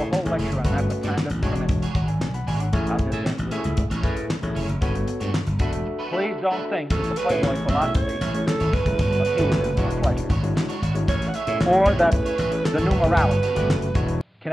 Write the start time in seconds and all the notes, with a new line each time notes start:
Already playing: E4 G#4 C#5
0.00 muted clean electric guitar stroke
0.13 muted clean electric guitar stroke, snare, clap
0.25 A1 A3 E4 G#4 C#5, muted clean electric guitar stroke, closed hi-hat
0.39 F1 A3 E4 G#4 C#5, open hi-hat
0.51 F#1, muted clean electric guitar stroke, closed hi-hat
0.64 G1 A3 B3 C#4 F#4 A4 B4 C#5, kick, closed hi-hat
0.78 muted clean electric guitar stroke, closed hi-hat
0.90 muted clean electric guitar stroke, closed hi-hat
1.03 G2 B3 F#4 A4 D5, closed hi-hat
1.18 snare, clap
1.30 A1, muted clean electric guitar stroke, closed hi-hat
1.42 E1 G#3 D4 F#4 G#4 C#5, kick, closed hi-hat
1.55 muted clean electric guitar stroke, closed hi-hat
1.69 muted clean electric guitar stroke, kick, closed hi-hat
1.82 D4 F#4 G#4 C#5, closed hi-hat
1.95 G#1 D4 F#4 G#4 C#5 F#5, kick, closed hi-hat
2.08 D5 G#5, muted clean electric guitar stroke, closed hi-hat
2.21 B1, muted clean electric guitar stroke, snare, clap
2.34 F#5 B5, muted clean electric guitar stroke, closed hi-hat
2.47 G#1 D4 F#4 G#4 C#5 D5 G#5, open hi-hat
2.60 C#5 F#5, muted clean electric guitar stroke, closed hi-hat
2.73 A1 A3 C#4 E4 G#4 C#5, kick, closed hi-hat
2.86 muted clean electric guitar stroke, closed hi-hat
2.99 muted clean electric guitar stroke, kick, closed hi-hat
3.12 A2 C#4 E4 G#4 E5, closed hi-hat
3.26 snare, clap
3.38 A1, muted clean electric guitar stroke, closed hi-hat
3.51 A3 C#4 E4 G#4 C#5 E5, closed hi-hat
3.64 C#2, muted clean electric guitar stroke, closed hi-hat
3.77 muted clean electric guitar stroke, kick, closed hi-hat
3.90 A1 C#4 E4 G#4 C#5, closed hi-hat
4.03 A2 A3 C#4 E4 G#4 B4 C#5, kick, closed hi-hat
4.16 muted clean electric guitar stroke, closed hi-hat
4.30 muted clean electric guitar stroke, snare, clap
4.42 A1 A3 E4 G#4 C#5, muted clean electric guitar stroke, closed hi-hat
4.55 F1 C#4 E4 G#4 C#5, open hi-hat
4.68 F#1, muted clean electric guitar stroke, closed hi-hat
4.81 G1 A3 B3 C#4 F#4 A4 B4 C#5, kick, closed hi-hat
4.95 muted clean electric guitar stroke, closed hi-hat
5.07 muted clean electric guitar stroke, closed hi-hat
5.20 G2 A3 C#4 F#4 C#5, closed hi-hat
5.34 snare, clap
5.47 G1, muted clean electric guitar stroke, closed hi-hat
5.59 E1 A3 D4 F#4 A4 B4 E5, kick, closed hi-hat
5.73 muted clean electric guitar stroke, closed hi-hat
5.86 muted clean electric guitar stroke
5.99 A3 D4 F#4 B4
6.12 A3 D4 F#4 A4 B4 E5
6.25 muted clean electric guitar stroke
6.38 muted clean electric guitar stroke
6.51 A3 D4 F#4 A4 B4 E5
6.64 muted clean electric guitar stroke
6.77 muted clean electric guitar stroke
6.90 A1 A3 E4 G#4 A4 C#5, kick, closed hi-hat
7.04 closed hi-hat
7.16 A3 E4 G#4 B4 C#5, closed hi-hat
7.29 A2 A3 C#4 E4 G#4 C#5 E5, closed hi-hat
7.43 A1 C#5, muted clean electric guitar stroke, snare, clap
7.55 muted clean electric guitar stroke, closed hi-hat
7.68 B1 A3 E4 G#4 C#5 E5, kick, closed hi-hat
7.82 A3 C#4 E4 G#4 C#5, muted clean electric guitar stroke, closed hi-hat
7.95 C#5, kick, closed hi-hat
8.08 muted clean electric guitar stroke, closed hi-hat
8.21 A1 A3 E4 G#4 C#5, closed hi-hat
8.34 A3 C#4 E4 G#4 C#5, muted clean electric guitar stroke, closed hi-hat
8.47 A4, muted clean electric guitar stroke, snare, clap
8.60 G#1 A3 E4 G#4 C#5, closed hi-hat
8.73 F1 A3 E4 G#4 B4 C#5, kick, closed hi-hat
8.86 F#1 A3 C#4 E4 G#4 B4, muted clean electric guitar stroke, kick, closed hi-hat
8.99 G1 B3 F#4 A4 C#5, kick, closed hi-hat
9.12 closed hi-hat
9.25 B3 F#4 A4 C#5, closed hi-hat
9.38 G1 A3 B3 C#4 F#4 G4 A4 B4 D5, closed hi-hat
9.52 F#1, muted clean electric guitar stroke, snare, clap
9.64 muted clean electric guitar stroke, closed hi-hat
9.77 E1 G#3 D4 E4 F#4 C#5, kick, closed hi-hat
9.90 muted clean electric guitar stroke, closed hi-hat
10.03 muted clean electric guitar stroke, kick, closed hi-hat
10.17 muted clean electric guitar stroke, closed hi-hat
10.30 G#1 G#3 D4 F#4 C#5, kick, closed hi-hat
10.43 G#3 D4 E4 F#4 C#5, muted clean electric guitar stroke, closed hi-hat
10.56 muted clean electric guitar stroke, snare, clap
10.69 G#3 D4 F#4 C#5, closed hi-hat
10.82 G#1 G#3 D4 F#4 C#5, closed hi-hat
10.95 G#3 D4 E4 F#4 C#5, muted clean electric guitar stroke, closed hi-hat
11.08 A1 A3 E4 G#4 C#5, kick, closed hi-hat
11.22 closed hi-hat
11.28 F#5
11.34 A3 E4 G#4 C#5 E5, closed hi-hat
11.47 A2 A3 C#4 E4 G#4 C#5 E5, closed hi-hat
11.60 A1 C#5, muted clean electric guitar stroke, snare, clap
11.73 muted clean electric guitar stroke, closed hi-hat
11.86 B1 A3 E4 G#4 C#5, kick, closed hi-hat
11.99 A3 C#4 E4 G#4 C#5, muted clean electric guitar stroke, closed hi-hat
12.06 C#5
12.12 B4, muted clean electric guitar stroke, kick, closed hi-hat
12.25 A3 E4 G#4 C#5, closed hi-hat
12.38 A1 A3 E4 G#4 C#5, closed hi-hat
12.52 A3 C#4 E4 G#4 C#5, muted clean electric guitar stroke, closed hi-hat
12.64 A4, muted clean electric guitar stroke, snare, clap
12.78 G#1 A3 E4 G#4 C#5, closed hi-hat
12.90 F1 A3 E4 G#4 B4 C#5, kick, closed hi-hat
13.03 F#1 A3 C#4 E4 G#4 E5, muted clean electric guitar stroke, kick, closed hi-hat
13.16 G1 B3 F#4 A4 C#5, kick, closed hi-hat
13.31 closed hi-hat
13.42 B3 F#4 A4 C#5, closed hi-hat
13.56 G1 A3 B3 C#4 F#4 G4 A4 B4 D5, closed hi-hat
13.69 F#1, muted clean electric guitar stroke, snare, clap
13.82 muted clean electric guitar stroke, closed hi-hat
13.94 E1 G#3 D4 E4 F#4 C#5, kick, closed hi-hat
14.08 muted clean electric guitar stroke, closed hi-hat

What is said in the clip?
a whole lecture on that, but time doesn't permit it. I'll just end with this thought. Please don't think that the Playboy philosophy of hedonism or pleasure, or that the new morality can